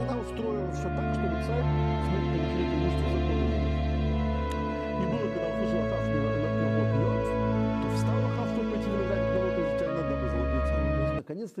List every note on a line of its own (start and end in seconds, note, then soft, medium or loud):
0.00 0.40 B1 medium
0.00 0.47 B2 medium
0.00 0.46 B3 medium
0.00 0.16 F#4 medium
0.00 0.45 F#4 medium
0.00 0.47 C#5 medium
0.00 0.47 D#5 medium
0.42 5.11 D2 medium
0.42 1.62 F4 medium
0.49 5.18 D3 medium
0.75 9.88 A3 medium
0.94 9.86 E5 medium
1.04 5.17 C4 medium
1.12 5.15 F4 medium
1.61 2.80 A4 medium
3.96 5.14 B4 medium
5.12 6.93 C#5 medium
5.16 9.81 A1 medium
5.16 9.88 A2 medium
5.68 11.19 C#4 medium
6.26 11.19 B4 medium
6.92 7.53 B4 medium
7.52 8.43 A4 medium
8.70 9.89 C#5 loud
9.87 11.19 C#2 medium
9.87 11.19 C#3 medium
9.87 11.19 D#5 loud
10.20 11.19 D#3 medium
10.65 11.19 D#4 medium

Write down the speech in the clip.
она устроила все так, чтобы царь смог получить это имущество законным образом. И было, когда услышал Ахав, что на, на, на вот мертв, то встал Ахав, чтобы пойти виноградник на вот израильтянина, дабы завладеть им. То есть, наконец-то